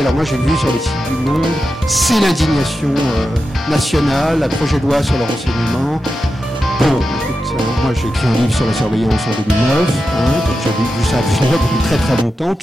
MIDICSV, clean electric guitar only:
0, 0, Header, 1, 2, 480
1, 0, Start_track
1, 0, Tempo, 383877
1, 353, Time_signature, 4, 2, 24, 8
1, 15297, End_track
2, 0, Start_track
2, 0, Title_t, "Clean electric guitar"
2, 0, Program_c, 0, 27
2, 0, Note_on_c, 0, 67, 77
2, 202, Note_off_c, 0, 67, 0
2, 345, Note_on_c, 0, 74, 95
2, 574, Note_off_c, 0, 74, 0
2, 579, Note_on_c, 0, 72, 88
2, 817, Note_off_c, 0, 72, 0
2, 822, Note_on_c, 0, 70, 80
2, 1317, Note_off_c, 0, 70, 0
2, 1322, Note_on_c, 0, 74, 93
2, 1543, Note_off_c, 0, 74, 0
2, 1576, Note_on_c, 0, 72, 88
2, 1808, Note_off_c, 0, 72, 0
2, 1813, Note_on_c, 0, 70, 78
2, 2052, Note_off_c, 0, 70, 0
2, 2058, Note_on_c, 0, 74, 79
2, 2274, Note_off_c, 0, 74, 0
2, 2279, Note_on_c, 0, 72, 98
2, 2607, Note_off_c, 0, 72, 0
2, 2622, Note_on_c, 0, 72, 70
2, 3002, Note_off_c, 0, 72, 0
2, 3010, Note_on_c, 0, 74, 74
2, 3916, Note_off_c, 0, 74, 0
2, 8036, Note_on_c, 0, 74, 92
2, 8262, Note_off_c, 0, 74, 0
2, 8267, Note_on_c, 0, 72, 77
2, 8521, Note_off_c, 0, 72, 0
2, 8526, Note_on_c, 0, 70, 68
2, 9010, Note_off_c, 0, 70, 0
2, 9015, Note_on_c, 0, 74, 95
2, 9250, Note_off_c, 0, 74, 0
2, 9250, Note_on_c, 0, 72, 89
2, 9369, Note_off_c, 0, 72, 0
2, 9375, Note_on_c, 0, 70, 73
2, 9487, Note_off_c, 0, 70, 0
2, 9492, Note_on_c, 0, 72, 78
2, 9706, Note_off_c, 0, 72, 0
2, 9711, Note_on_c, 0, 70, 72
2, 9969, Note_off_c, 0, 70, 0
2, 9969, Note_on_c, 0, 72, 102
2, 10694, Note_off_c, 0, 72, 0
2, 10699, Note_on_c, 0, 74, 80
2, 10937, Note_off_c, 0, 74, 0
2, 10956, Note_on_c, 0, 78, 93
2, 11608, Note_off_c, 0, 78, 0
2, 11886, Note_on_c, 0, 76, 109
2, 12129, Note_off_c, 0, 76, 0
2, 12139, Note_on_c, 0, 74, 101
2, 12376, Note_off_c, 0, 74, 0
2, 12376, Note_on_c, 0, 76, 99
2, 12580, Note_off_c, 0, 76, 0
2, 12595, Note_on_c, 0, 76, 92
2, 13079, Note_off_c, 0, 76, 0
2, 13084, Note_on_c, 0, 74, 97
2, 13148, Note_off_c, 0, 74, 0
2, 13322, Note_on_c, 0, 72, 88
2, 13812, Note_off_c, 0, 72, 0
2, 13822, Note_on_c, 0, 69, 93
2, 14301, Note_off_c, 0, 69, 0
2, 14316, Note_on_c, 0, 72, 70
2, 14741, Note_off_c, 0, 72, 0
2, 15297, End_track
0, 0, End_of_file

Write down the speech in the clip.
Alors moi, j'ai vu sur le site du Monde, c'est l'indignation euh, nationale, un projet de loi sur le renseignement. Bon, écoute, hein, moi j'ai écrit un livre sur la surveillance en 2009, hein, donc j'avais vu ça venir depuis très très longtemps.